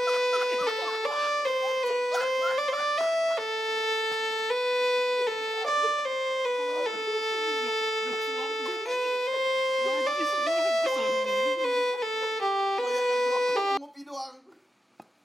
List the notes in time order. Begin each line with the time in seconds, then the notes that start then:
Already playing: B4
0.66 A4
1.05 D5
1.45 C5
1.83 B4
2.21 C5
2.58 D5
2.68 C5
2.73 D5
2.98 E5
3.37 A4
4.50 B4
5.21 B4
5.27 A4
5.66 D5
5.98 D5
6.05 C5
6.45 B4
6.86 A4
8.87 B4
9.27 C5
10.07 D5
10.47 E5
10.86 C5
11.26 C5
11.57 C5
11.64 B4
11.97 B4
12.03 A4
12.41 G4
12.78 B4
13.56 G4